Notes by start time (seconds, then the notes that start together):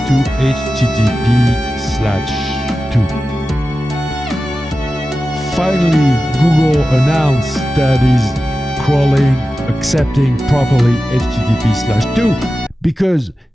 Already playing: B1 B2 A3 D4 F#4 D5 F#5 A5 B5
0.05 A4
0.25 C#2 C#3 G4 E5 C#6, kick, closed hi-hat
0.46 A3
0.66 G3 G4, closed hi-hat
0.86 C#2 E4
1.07 A3 G4 G5, snare, closed hi-hat
1.27 E4
1.47 C#2 A3 C#4, kick, closed hi-hat
1.68 G4
1.87 C#3 A3 G4 G5, kick, closed hi-hat
2.08 A3
2.28 C#2 E4 G4, closed hi-hat
2.49 E4
2.68 C#4 G4, snare, closed hi-hat
2.89 E4
3.09 C#2 A3, snare, closed hi-hat
3.29 G4
3.49 D2 D3 F#4 F#5, kick, closed hi-hat
3.70 A3
3.90 A3 F#4 F#5, closed hi-hat
4.10 D2 C#4
4.30 F#4 D5, snare, closed hi-hat
4.52 C#4
4.71 D2 A3 A4 E5, kick, closed hi-hat
4.92 F#4
5.11 D3 F#4 F#5, closed hi-hat
5.33 A3
5.52 D2 F#4 C#5 E5, closed hi-hat
5.73 C#4
5.92 F#4 A4 F#5, snare, closed hi-hat
6.14 C#4
6.33 B1 A3 F#4 F#5, snare, closed hi-hat
6.54 F#4
6.73 C#2 C#3 G4 E5, kick, closed hi-hat
6.95 A3
7.15 G3 G4, closed hi-hat
7.35 C#2 C#4
7.55 C#4 G4 G5, snare, closed hi-hat
7.75 C#4
7.96 C#2 A3 E4, kick, closed hi-hat
8.16 G4
8.36 C#3 C#4 G4 G5, kick, closed hi-hat
8.56 A3
8.77 C#2 G4, closed hi-hat
8.97 C#4
9.17 E4 G4, snare, closed hi-hat
9.38 C#4
9.57 A1 A3 C#4, snare, closed hi-hat
9.78 G4
9.98 B1 B2 F#4 D5 B5, kick, closed hi-hat
10.19 A3
10.39 F#3 F#4 F#5, closed hi-hat
10.60 B1 D4
10.79 D4 F#4 D5, snare, closed hi-hat
11.00 D4
11.20 B1 A3 F#4 E5, kick, closed hi-hat
11.41 F#4
11.60 B2 D4 F#4 F#5, closed hi-hat
11.81 A3
12.00 B1 F#4 A4 E5, closed hi-hat
12.22 D4
12.41 F#4 F#5, snare, closed hi-hat
12.62 D4